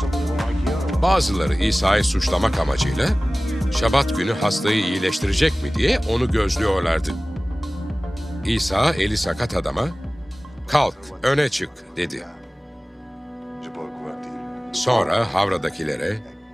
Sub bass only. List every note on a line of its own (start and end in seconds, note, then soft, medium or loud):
0.00 0.89 D2 loud
0.93 3.03 C2 loud
3.08 4.15 C2 loud
5.22 7.32 D2 loud
7.36 9.46 D2 loud
9.51 11.60 C2 loud
11.65 13.25 C2 medium
13.26 13.47 A#1 medium
13.52 13.74 G1 loud